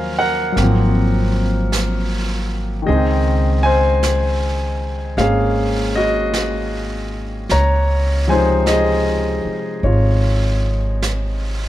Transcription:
0.00 0.52 D#2 medium
0.00 0.59 F3 soft
0.00 0.51 F#3 soft
0.00 0.54 A#3 soft
0.00 0.58 C#4 soft
0.00 0.20 A#4 medium
0.00 0.58 C5 medium
0.00 0.59 F5 medium
0.00 0.59 G#5 medium
0.19 1.69 A#4 medium
0.19 1.68 F#5 medium
0.52 2.85 F#3 soft
0.52 2.87 A#3 soft
0.57 2.83 G#1 medium
0.57 2.88 C4 soft
0.57 brush sweep soft
0.57 snare soft
0.63 2.90 F3 soft
1.72 brush sweep soft
1.72 snare soft
1.72 hi-hat pedal soft
2.82 7.47 D#3 soft
2.82 5.16 G#3 soft
2.87 5.14 C#2 medium
2.87 7.51 C4 soft
2.87 3.61 G#4 medium
2.87 3.66 D#5 medium
2.87 brush sweep soft
2.93 7.53 D#4 medium
3.63 5.14 C5 medium
3.63 5.22 G#5 medium
4.03 brush sweep soft
4.03 snare soft
4.03 hi-hat pedal soft
5.17 7.46 G#1 medium
5.17 7.50 G#3 soft
5.17 7.51 A#3 soft
5.17 7.51 C#4 soft
5.17 5.92 G#4 medium
5.17 5.97 F5 medium
5.17 brush sweep soft
5.17 snare soft
5.96 7.09 F#4 medium
5.96 7.08 D#5 medium
6.34 brush sweep soft
6.34 snare soft
6.34 hi-hat pedal soft
7.49 9.40 C#2 medium
7.49 8.24 C#5 medium
7.49 8.31 A#5 medium
7.49 brush sweep soft
7.49 snare soft
8.28 11.68 C3 soft
8.28 11.68 F3 soft
8.28 11.68 G#3 soft
8.28 8.65 C5 medium
8.28 8.68 G#5 medium
8.32 11.68 D#4 soft
8.66 9.80 G#4 medium
8.66 9.87 D#5 medium
8.66 brush sweep soft
8.66 snare soft
8.66 hi-hat pedal soft
9.45 muted upright bass stroke soft
9.83 11.68 G#1 medium
9.83 11.68 F4 soft
9.83 11.68 C#5 medium
9.83 brush sweep soft
11.02 brush sweep soft
11.02 snare soft
11.02 hi-hat pedal soft

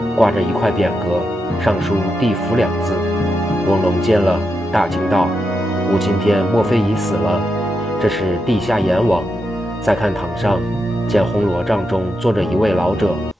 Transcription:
0.00 0.56 D#2 soft
0.00 1.46 D#2 soft
0.00 1.53 A#2 soft
0.00 0.15 A#3 medium
0.00 1.52 A#3 soft
0.00 1.47 D#4 soft
0.00 0.29 F#4 soft
0.00 0.56 F#4 soft
0.00 0.16 A#4 medium
0.00 0.59 A#4 soft
0.00 0.89 D#5 soft
0.00 1.53 D#5 soft
0.00 1.48 F#5 soft
0.00 0.16 A#5 soft
0.00 1.47 A#5 soft
0.14 1.05 G#3 medium
0.14 1.06 G#4 medium
0.14 1.05 G#5 medium
0.29 0.78 F#4 soft
0.59 1.49 F#2 soft
0.59 1.05 F4 medium
0.59 1.08 A#4 soft
0.89 1.38 D#5 soft
1.05 1.50 F#3 medium
1.05 1.51 D#4 soft
1.05 1.50 F#4 medium
1.09 1.52 F#5 medium
1.21 1.50 A#4 soft
1.50 3.18 F2 medium
1.50 4.88 F2 medium
1.50 2.37 F3 medium
1.50 4.66 G#3 medium
1.50 2.35 D4 soft
1.50 3.23 D4 medium
1.50 2.38 F4 medium
1.50 4.66 D5 soft
1.50 2.36 F5 soft
1.50 2.36 F5 medium
1.50 2.35 G#5 soft
1.80 2.26 F3 soft
2.08 2.54 F4 soft
2.36 4.49 G#3 medium
2.36 4.88 D4 medium
2.36 2.82 G#4 soft
2.36 4.49 G#4 medium
2.36 4.88 F5 medium
2.36 4.87 G#5 medium
2.36 4.49 G#5 medium
2.65 3.10 D5 soft
2.92 3.38 G#4 medium
3.20 4.87 F2 soft
3.20 3.65 C4 medium
3.50 3.96 F3 medium
3.65 4.06 A#3 medium
3.78 4.23 F4 soft
4.06 4.48 G#3 medium
4.06 4.51 G#4 medium
4.33 4.79 D5 soft
4.49 4.91 C4 medium
4.61 4.91 G#4 soft
4.89 6.59 F#2 medium
4.89 6.64 F#2 medium
4.89 6.65 A#3 medium
4.89 5.79 A#3 soft
4.89 5.31 C#4 medium
4.89 6.61 D#4 medium
4.89 5.36 C#5 medium
4.89 9.30 D#5 medium
4.89 6.64 D#5 medium
4.89 6.64 F#5 medium
4.89 5.32 C#6 medium
5.21 5.67 F#3 soft
5.34 6.20 B3 medium
5.34 6.22 B4 medium
5.34 6.22 B5 medium
5.49 5.95 D#4 soft
5.76 6.22 D#4 medium
5.76 6.23 F#4 soft
6.05 6.52 D#5 soft
6.21 6.65 A#3 medium
6.21 6.65 C#4 soft
6.21 6.65 A#4 medium
6.21 6.64 A#5 medium
6.34 6.64 F#4 soft
6.63 8.44 G#1 soft
6.63 8.44 G#2 medium
6.63 8.49 G#3 medium
6.63 8.47 B3 medium
6.63 7.08 B3 soft
6.63 8.45 B3 soft
6.63 8.49 G#4 medium
6.63 8.46 D#5 medium
6.63 8.48 F5 medium
6.63 8.49 G#5 medium
6.93 7.42 D#3 soft
7.09 8.49 D#4 soft
7.23 7.73 D#4 soft
7.55 8.05 F4 soft
7.86 8.36 B4 soft
8.17 8.49 F4 soft
8.47 10.37 A#1 soft
8.47 10.37 A#2 soft
8.47 9.42 F#3 soft
8.47 12.02 A#3 soft
8.47 9.42 A#3 soft
8.47 11.87 A#3 soft
8.47 9.44 F#4 medium
8.47 9.42 D#5 soft
8.47 9.44 F#5 soft
8.47 9.41 A#5 soft
8.81 9.31 F3 soft
9.10 9.62 D#4 soft
9.42 11.40 F3 soft
9.42 10.40 A#3 soft
9.42 11.40 F4 soft
9.42 9.95 A#4 soft
9.42 9.93 D#5 soft
9.42 10.40 D#5 soft
9.42 11.40 F5 soft
9.42 10.39 A#5 soft
9.75 10.28 D#4 soft
9.91 10.92 D5 soft
10.06 10.41 A#4 soft
10.41 12.15 A#1 soft
10.41 11.86 A#2 medium
10.41 12.36 A#2 soft
10.41 12.16 A#3 soft
10.41 12.19 D5 soft
10.41 12.15 A#5 soft
10.74 11.27 F3 soft
10.91 11.42 D#5 soft
11.07 11.60 D4 soft
11.40 11.94 A#4 soft
11.40 11.93 F5 soft
11.73 12.27 D4 soft
11.92 12.40 D#5 soft
12.08 12.41 A#4 soft
12.39 13.31 D#2 medium
12.39 12.84 G#3 medium
12.39 13.31 A#3 soft
12.39 12.90 G#4 medium
12.39 13.31 D#5 soft
12.39 12.86 G#5 medium
12.39 13.31 A#5 soft
12.71 13.22 A#2 soft
12.88 13.31 F#3 soft
12.88 13.31 F#4 medium
12.88 13.31 F#5 soft
13.03 13.31 D#4 soft

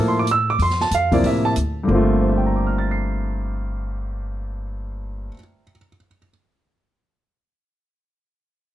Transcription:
0.00 0.56 A2 medium
0.00 0.24 F3 medium
0.00 0.24 A#3 medium
0.00 0.24 E4 medium
0.00 0.25 A4 medium
0.08 0.17 C6 medium
0.19 0.28 D6 medium
0.27 closed hi-hat soft
0.31 0.49 E6 medium
0.50 0.60 D6 medium
0.59 0.89 F2 medium
0.59 0.81 C6 medium
0.59 open hi-hat soft
0.70 snare soft
0.80 0.92 A5 medium
0.80 snare soft
0.91 1.22 F2 medium
0.91 1.13 F5 medium
0.91 closed hi-hat soft
1.11 1.54 C3 medium
1.11 1.54 F3 medium
1.11 1.54 A#3 medium
1.11 1.55 E4 medium
1.11 1.24 D5 medium
1.11 kick medium
1.11 open hi-hat soft
1.23 1.54 A2 medium
1.23 1.45 E5 medium
1.23 open hi-hat soft
1.45 1.52 A5 medium
1.56 1.87 D2 medium
1.56 closed hi-hat soft
1.83 5.27 G2 medium
1.83 5.29 D3 medium
1.88 5.28 G1 medium
1.88 5.32 A#3 medium
1.88 5.34 C4 medium
1.93 5.39 A3 medium
1.93 5.37 F4 medium
2.21 5.61 C5 soft
2.29 5.69 E5 soft
2.37 5.77 G5 soft
2.46 5.86 A#5 soft
2.56 5.96 D6 soft
2.67 6.07 F6 soft
2.78 6.18 A6 soft
2.91 6.30 C7 soft

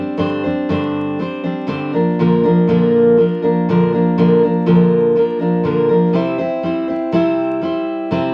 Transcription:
0.00 0.17 G3 soft
0.00 0.17 C4 soft
0.00 0.18 D4 soft
0.00 0.18 C5 soft
0.18 0.44 G2 medium
0.18 0.44 D3 medium
0.18 0.44 G3 medium
0.18 0.44 C4 medium
0.18 0.44 D4 medium
0.18 0.42 C5 medium
0.44 0.69 G3 soft
0.44 0.69 C4 soft
0.44 0.70 D4 medium
0.44 0.69 C5 medium
0.69 1.19 G2 medium
0.69 1.19 D3 medium
0.69 1.18 G3 medium
0.69 1.19 C4 medium
0.69 1.21 D4 medium
0.69 1.20 C5 medium
1.19 1.44 G3 medium
1.19 1.44 C4 medium
1.19 1.43 D4 medium
1.19 1.42 C5 medium
1.44 1.66 G3 soft
1.44 1.67 C4 soft
1.44 1.68 D4 medium
1.44 1.68 C5 medium
1.67 1.93 G2 medium
1.67 1.93 D3 medium
1.67 1.93 G3 medium
1.67 1.94 C4 medium
1.67 1.93 D4 medium
1.67 1.93 C5 medium
1.93 2.19 F3 soft
1.93 2.20 A#3 soft
1.93 2.19 D4 soft
1.93 2.18 A#4 medium
2.19 2.44 A#2 medium
2.19 2.44 D3 medium
2.19 2.44 F3 medium
2.19 2.44 A#3 medium
2.19 2.43 D4 medium
2.19 2.42 A#4 medium
2.44 2.67 F3 soft
2.44 2.67 A#3 medium
2.44 2.68 D4 medium
2.44 2.68 A#4 medium
2.67 3.17 A#2 medium
2.67 3.18 D3 medium
2.67 3.16 F3 medium
2.67 3.17 A#3 medium
2.67 3.18 D4 medium
2.67 3.19 A#4 medium
3.17 3.42 F3 medium
3.17 3.43 A#3 medium
3.17 3.42 D4 medium
3.17 3.41 A#4 medium
3.42 3.68 F3 soft
3.42 3.68 A#3 medium
3.42 3.68 D4 medium
3.42 3.67 A#4 medium
3.69 3.93 A#2 medium
3.69 3.93 D3 medium
3.69 3.93 F3 medium
3.69 3.93 A#3 medium
3.69 3.93 D4 medium
3.69 3.91 A#4 medium
3.92 4.17 F3 soft
3.92 4.17 A#3 medium
3.92 4.18 D4 soft
3.92 4.17 A#4 medium
4.18 4.42 A#2 medium
4.18 4.42 D3 medium
4.18 4.42 F3 medium
4.18 4.43 A#3 medium
4.18 4.43 D4 medium
4.18 4.42 A#4 medium
4.43 4.65 F3 soft
4.43 4.67 A#3 soft
4.43 4.66 D4 medium
4.43 4.67 A#4 medium
4.66 5.16 A#2 medium
4.66 5.16 D3 medium
4.66 5.14 F3 medium
4.66 5.15 A#3 medium
4.66 5.16 D4 medium
4.66 5.17 A#4 medium
5.16 5.40 F3 medium
5.16 5.41 A#3 medium
5.16 5.40 D4 medium
5.16 5.38 A#4 medium
5.39 5.64 F3 soft
5.39 5.64 A#3 soft
5.39 5.64 D4 soft
5.39 5.65 A#4 soft
5.64 5.89 A#2 medium
5.64 5.90 D3 medium
5.64 5.90 F3 medium
5.64 5.90 A#3 medium
5.64 5.89 D4 medium
5.64 5.88 A#4 medium
5.89 6.13 F3 soft
5.89 6.14 A#3 soft
5.89 6.15 D4 soft
5.89 6.14 A#4 medium
6.13 6.38 C3 medium
6.13 6.39 G3 medium
6.13 6.39 C4 medium
6.13 6.38 E4 medium
6.13 6.37 C5 medium
6.38 6.63 C4 medium
6.38 6.64 E4 medium
6.38 6.63 C5 medium
6.63 6.88 G3 medium
6.63 6.89 C4 medium
6.63 6.88 E4 medium
6.63 6.86 C5 medium
6.88 7.12 C4 soft
6.88 7.13 E4 soft
6.88 7.13 C5 medium
7.12 7.62 C3 medium
7.12 7.60 G3 medium
7.12 7.61 C4 loud
7.12 7.62 E4 loud
7.12 7.63 C5 medium
7.61 8.11 G3 medium
7.61 8.11 C4 medium
7.61 8.11 E4 medium
7.61 8.12 C5 medium
8.11 8.34 C3 medium
8.11 8.34 G3 medium
8.11 8.34 C4 medium
8.11 8.34 E4 medium
8.11 8.34 C5 medium

